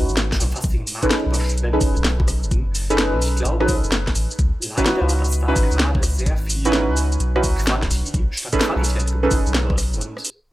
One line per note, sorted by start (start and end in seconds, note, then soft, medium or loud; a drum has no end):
0.00 0.63 C#4 medium
0.00 0.63 D#4 medium
0.00 0.63 E4 medium
0.00 0.63 F#4 medium
0.00 0.63 B4 medium
0.09 0.38 G#1 medium
0.09 shaker soft
0.17 snare loud
0.17 closed hi-hat medium
0.17 shaker soft
0.32 kick medium
0.32 snare medium
0.32 closed hi-hat soft
0.40 0.52 B1 loud
0.40 open hi-hat medium
0.40 shaker medium
0.56 shaker soft
0.64 0.76 B1 loud
0.64 kick loud
0.64 closed hi-hat medium
0.64 shaker soft
0.87 open hi-hat loud
0.87 shaker medium
1.03 1.69 C#4 loud
1.03 1.69 D#4 medium
1.03 1.69 G#4 medium
1.03 1.69 A4 medium
1.03 1.69 B4 loud
1.03 kick medium
1.03 closed hi-hat medium
1.03 shaker soft
1.11 snare loud
1.11 closed hi-hat medium
1.11 shaker soft
1.26 1.78 B1 loud
1.34 cross-stick soft
1.34 open hi-hat medium
1.34 shaker medium
1.49 closed hi-hat soft
1.49 shaker soft
1.58 closed hi-hat medium
1.58 shaker soft
1.73 2.87 C#4 medium
1.73 2.87 D#4 medium
1.73 2.87 G#4 medium
1.73 2.87 A4 medium
1.73 2.87 B4 medium
1.81 1.93 F#1 medium
1.81 kick loud
1.81 open hi-hat medium
1.81 shaker medium
1.96 2.45 B1 medium
1.96 shaker soft
2.04 snare loud
2.04 closed hi-hat medium
2.04 shaker soft
2.20 kick loud
2.28 cross-stick medium
2.28 open hi-hat medium
2.28 shaker medium
2.43 3.15 F#1 medium
2.43 shaker soft
2.51 kick loud
2.51 closed hi-hat medium
2.51 shaker soft
2.75 open hi-hat loud
2.75 shaker medium
2.90 3.57 C#4 loud
2.90 3.57 D#4 medium
2.90 3.57 G#4 medium
2.90 3.57 A4 medium
2.90 3.57 B4 loud
2.90 closed hi-hat medium
2.90 shaker soft
2.98 snare loud
2.98 closed hi-hat medium
2.98 shaker soft
3.14 3.42 B1 loud
3.22 open hi-hat medium
3.22 shaker medium
3.37 closed hi-hat soft
3.37 shaker soft
3.45 3.70 A1 medium
3.45 closed hi-hat medium
3.45 shaker soft
3.60 4.38 C#4 medium
3.60 4.38 D#4 medium
3.60 4.38 G#4 medium
3.60 4.38 A4 medium
3.60 4.38 B4 medium
3.60 cross-stick medium
3.68 3.80 B1 medium
3.68 kick loud
3.68 open hi-hat medium
3.68 shaker medium
3.84 4.12 F#1 medium
3.84 shaker soft
3.92 snare loud
3.92 closed hi-hat medium
3.92 shaker soft
4.07 kick medium
4.07 snare medium
4.07 closed hi-hat soft
4.15 4.27 A1 loud
4.15 open hi-hat medium
4.15 shaker medium
4.31 shaker soft
4.39 4.51 C#2 loud
4.39 kick loud
4.39 closed hi-hat medium
4.39 shaker soft
4.62 open hi-hat loud
4.62 shaker medium
4.77 5.44 C#4 loud
4.77 5.44 D#4 medium
4.77 5.44 E4 medium
4.77 5.44 F#4 medium
4.77 5.44 B4 loud
4.77 kick medium
4.77 closed hi-hat medium
4.77 shaker soft
4.86 snare loud
4.86 closed hi-hat medium
4.86 shaker soft
5.01 5.53 C#2 loud
5.09 cross-stick soft
5.09 open hi-hat medium
5.09 shaker medium
5.25 closed hi-hat soft
5.25 shaker soft
5.33 closed hi-hat medium
5.33 shaker soft
5.48 6.61 C#4 medium
5.48 6.62 D#4 medium
5.48 6.61 E4 medium
5.48 6.61 F#4 medium
5.48 6.62 B4 medium
5.56 5.68 G#1 medium
5.56 kick loud
5.56 open hi-hat medium
5.56 shaker medium
5.71 6.20 C#2 medium
5.71 shaker soft
5.79 snare loud
5.79 closed hi-hat medium
5.79 shaker soft
5.95 kick loud
6.03 cross-stick medium
6.03 open hi-hat medium
6.03 shaker medium
6.18 6.90 G#1 medium
6.18 shaker soft
6.26 kick loud
6.26 closed hi-hat medium
6.26 shaker soft
6.50 open hi-hat loud
6.50 shaker medium
6.65 7.32 C#4 medium
6.65 7.32 D#4 medium
6.65 7.32 E4 medium
6.65 7.32 F#4 medium
6.65 7.32 B4 loud
6.65 closed hi-hat medium
6.65 shaker soft
6.73 snare loud
6.73 closed hi-hat medium
6.73 shaker soft
6.88 7.17 C#2 loud
6.97 open hi-hat medium
6.97 shaker medium
7.12 closed hi-hat soft
7.12 shaker soft
7.20 7.45 B1 medium
7.20 closed hi-hat medium
7.20 shaker soft
7.35 8.13 C#4 medium
7.35 8.13 D#4 medium
7.35 8.13 E4 medium
7.35 8.13 F#4 medium
7.35 8.13 B4 medium
7.35 cross-stick medium
7.44 7.55 C#2 medium
7.44 kick loud
7.44 open hi-hat loud
7.44 shaker medium
7.59 7.87 G#1 medium
7.59 shaker soft
7.67 snare loud
7.67 closed hi-hat medium
7.67 shaker soft
7.82 kick medium
7.82 snare medium
7.82 closed hi-hat soft
7.91 8.02 B1 loud
7.91 open hi-hat loud
7.91 shaker medium
8.06 shaker soft
8.14 8.26 B1 loud
8.14 kick loud
8.14 closed hi-hat medium
8.14 shaker soft
8.37 open hi-hat loud
8.37 shaker medium
8.53 9.19 C#4 loud
8.53 9.19 D#4 medium
8.53 9.19 G#4 medium
8.53 9.19 A4 medium
8.53 9.19 B4 loud
8.53 kick medium
8.53 closed hi-hat medium
8.53 shaker soft
8.61 snare loud
8.61 closed hi-hat medium
8.61 shaker soft
8.76 9.28 B1 loud
8.84 open hi-hat medium
8.84 shaker medium
9.00 closed hi-hat soft
9.00 shaker soft
9.08 closed hi-hat medium
9.08 shaker soft
9.23 10.30 C#4 medium
9.23 10.30 D#4 medium
9.23 10.30 G#4 medium
9.23 10.30 A4 medium
9.23 10.30 B4 medium
9.31 9.43 F#1 medium
9.31 kick loud
9.31 open hi-hat loud
9.31 shaker medium
9.46 9.95 B1 medium
9.46 shaker soft
9.54 snare loud
9.54 closed hi-hat medium
9.54 shaker soft
9.70 kick loud
9.78 cross-stick medium
9.78 open hi-hat loud
9.78 shaker medium
9.93 10.01 F#1 medium
9.93 shaker soft
10.01 closed hi-hat medium
10.01 shaker soft
10.17 cross-stick soft
10.25 open hi-hat loud
10.25 shaker medium